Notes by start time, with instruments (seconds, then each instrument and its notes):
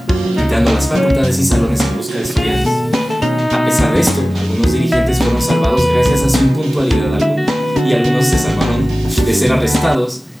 0.08 fingered electric bass F#2, clean electric guitar F3 A#3 C#4 F4, tine electric piano A#3 C#4 F4 F#4, kick, crash
0.25 fingered electric bass F#3
0.36 fingered electric bass C#2, alto saxophone D#4, muted clean electric guitar stroke, closed hi-hat, high conga
0.53 alto saxophone C#4
0.65 alto saxophone D#4, muted clean electric guitar stroke, snare, closed hi-hat, high conga
0.82 muted clean electric guitar stroke
0.94 clean electric guitar F3 A#3 C#4 F4, fingered electric bass F#3, alto saxophone C#4, closed hi-hat, muted conga
1.10 muted clean electric guitar stroke, kick
1.23 fingered electric bass F#2, closed hi-hat, muted conga
1.39 muted clean electric guitar stroke
1.50 fingered electric bass C#2, clean electric guitar F3 A#3 C#4 F4, tine electric piano A#3 C#4 F4 F#4, kick, closed hi-hat, muted conga
1.66 fingered electric bass C#2, muted clean electric guitar stroke
1.79 clean electric guitar F3 A#3 C#4 F4, snare, closed hi-hat, high conga
2.08 muted clean electric guitar stroke, open hi-hat
2.24 muted clean electric guitar stroke, muted fingered electric bass stroke
2.36 fingered electric bass B1, clean electric guitar D#3 A3 C#4 G#4, tine electric piano D#3 A3 C#4 G#4, alto saxophone F#4, kick, closed hi-hat, muted conga
2.53 fingered electric bass B1
2.64 fingered electric bass B2, alto saxophone A4, muted clean electric guitar stroke, closed hi-hat, high conga
2.93 alto saxophone B4, muted clean electric guitar stroke, snare, closed hi-hat, high conga
3.09 alto saxophone A4, muted clean electric guitar stroke, snare
3.21 fingered electric bass B2, clean electric guitar D#3 A3 C#4 G#4, alto saxophone D#4, closed hi-hat, muted conga
3.38 muted clean electric guitar stroke, snare
3.50 fingered electric bass B2, closed hi-hat, muted conga
3.66 muted clean electric guitar stroke
3.78 tine electric piano D#3 A3 C#4 G#4, clean electric guitar D#3 A3 C#4 G#4, kick, closed hi-hat, muted conga, high conga
3.94 fingered electric bass F#2, muted clean electric guitar stroke, snare
4.06 fingered electric bass F#2, clean electric guitar D#3 A3 C#4 G#4, snare, closed hi-hat, high conga
4.35 muted clean electric guitar stroke, snare, open hi-hat
4.50 muted clean electric guitar stroke
4.62 fingered electric bass E2, tine electric piano E3 G#3 D#4 F#4, clean electric guitar F#3 B3 D#4 G#4, kick, closed hi-hat, muted conga
4.80 fingered electric bass E3
4.92 fingered electric bass B1, alto saxophone E4, muted clean electric guitar stroke, closed hi-hat, high conga
5.08 alto saxophone F#4
5.20 alto saxophone B4, muted clean electric guitar stroke, snare, closed hi-hat, high conga
5.36 muted clean electric guitar stroke, snare
5.49 fingered electric bass E3, clean electric guitar F#3 B3 D#4 G#4, alto saxophone B4, closed hi-hat
5.64 muted clean electric guitar stroke, kick
5.77 fingered electric bass E2, closed hi-hat, muted conga
5.92 muted clean electric guitar stroke
6.05 fingered electric bass B1, tine electric piano E3 G#3 D#4 F#4, clean electric guitar F#3 B3 D#4 G#4, kick, closed hi-hat
6.20 fingered electric bass B1, muted clean electric guitar stroke
6.34 clean electric guitar F#3 B3 D#4 G#4, snare, closed hi-hat, high conga
6.63 muted clean electric guitar stroke, open hi-hat
6.78 muted clean electric guitar stroke, muted fingered electric bass stroke
6.90 fingered electric bass D2, tine electric piano D#3 C4 D4 F#4, clean electric guitar F#3 C4 D#4 A4, kick, closed hi-hat, muted conga
7.06 fingered electric bass D2
7.19 fingered electric bass D3, alto saxophone E4, muted clean electric guitar stroke, closed hi-hat, high conga
7.37 alto saxophone F#4
7.47 alto saxophone B4, muted clean electric guitar stroke, snare, closed hi-hat, high conga
7.62 muted clean electric guitar stroke
7.76 fingered electric bass D3, clean electric guitar F#3 C4 D#4 A4, alto saxophone F#4, closed hi-hat
7.91 muted clean electric guitar stroke
8.04 fingered electric bass D3, closed hi-hat, muted conga
8.20 muted clean electric guitar stroke
8.32 tine electric piano D#3 C4 D4 F#4, clean electric guitar F#3 C4 D#4 A4, kick, closed hi-hat, muted conga, high conga
8.48 fingered electric bass A1, muted clean electric guitar stroke, snare
8.61 fingered electric bass G#1, clean electric guitar F#3 C4 D#4 A4, snare, closed hi-hat, high conga
8.77 high conga
8.89 muted clean electric guitar stroke, open hi-hat, low conga
9.05 muted clean electric guitar stroke, low conga
9.17 fingered electric bass G1, clean electric guitar F#3 B3 D4 A4, tine electric piano A3 B3 F#4 G4, analog synth pad A4 F#5 A5 B5, kick, closed hi-hat, muted conga
9.33 fingered electric bass G2
9.46 fingered electric bass D2, muted clean electric guitar stroke, closed hi-hat, high conga
9.74 muted clean electric guitar stroke, snare, closed hi-hat, high conga
9.89 muted clean electric guitar stroke, snare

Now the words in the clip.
entrando a las facultades y salones en busca de estudiantes. A pesar de esto, algunos dirigentes fueron salvados gracias a su impuntualidad y algunos se salvaron de ser arrestados